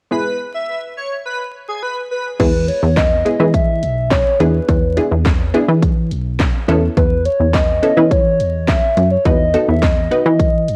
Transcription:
0.11 G#3 B3 E4 G#4 B4
0.54 E5
0.97 C#5
1.26 B4
1.68 G#4
1.83 B4
2.11 B4
2.40 E2 G#3 B3 E4 G#4 B4, kick, closed hi-hat, crash
2.68 C#5, closed hi-hat
2.83 E2
2.96 D#5, kick, snare, clap, closed hi-hat
3.25 G#3 B3 E4 G#4, closed hi-hat
3.40 E3 G#3 B3 E4 G#4
3.54 E5, kick, closed hi-hat
3.83 B1, closed hi-hat
4.11 C#5, kick, snare, clap, closed hi-hat
4.40 E2 B3 D4 E4 G#4 B4, closed hi-hat
4.68 E2, kick, closed hi-hat
4.97 B3 D4 E4 G#4, closed hi-hat
5.11 E2
5.25 kick, snare, clap, closed hi-hat
5.54 B3 D4 E4 G#4, closed hi-hat
5.68 E3
5.83 kick, closed hi-hat
6.11 B1, closed hi-hat
6.39 kick, snare, clap, closed hi-hat
6.68 E2 B3 C#4 E4 A4, closed hi-hat
6.97 E2 B4, kick, closed hi-hat
7.25 C#5, closed hi-hat
7.40 E2
7.54 D#5, kick, snare, clap, closed hi-hat
7.83 B3 C#4 E4 A4, closed hi-hat
7.97 E3 B3 C#4 E4 B4
8.11 C#5, kick, closed hi-hat
8.40 E2, closed hi-hat
8.68 E5, kick, snare, clap, closed hi-hat
8.97 F#2, closed hi-hat
9.11 C#5
9.25 E2 B3 D#4 F#4 B4 D#5, kick, closed hi-hat
9.54 B3 D#4 F#4 A4, closed hi-hat
9.68 E2 E5
9.82 D#5, kick, snare, clap, closed hi-hat
10.11 B3 D#4 F#4 B4, closed hi-hat
10.26 E3
10.40 kick, closed hi-hat
10.68 F#2, closed hi-hat

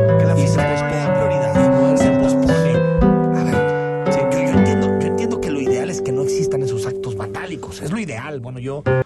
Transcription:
Already playing: A2 G3 E4 C#5
0.08 E3
0.58 D3 D5
1.06 F#3
1.55 F#3 C4
2.00 C4 E5
2.48 E3 D5
2.74 C5
3.01 G3 B3
3.52 D3 B4
4.06 F#3 C4 A4
4.53 G2 G3 B3
4.57 A4
5.66 G4
8.86 C3

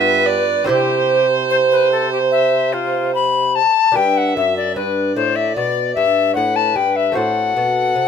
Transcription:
Already playing: G2 B3 F4 G4 B4 E5
0.26 D5
0.64 C4 E4 G4 C5
0.69 C3 G4
1.50 C5
1.72 B4
1.92 A4
2.12 G4
2.31 E5
2.73 F4
3.15 B5
3.55 A5
3.92 D4 B4 G5
3.96 G2 E5
4.17 F#5
4.36 F#2 E5
4.57 D5
4.76 G2 B4 D5
5.16 A2 C5
5.36 E5
5.56 B2 D5
5.95 G2 E5
6.35 A2 B4 F#5
6.56 A5
6.76 G2 G5
6.96 E5
7.12 C4 F#4 A4 C5 F#5
7.16 A2
7.56 B2
7.96 C3

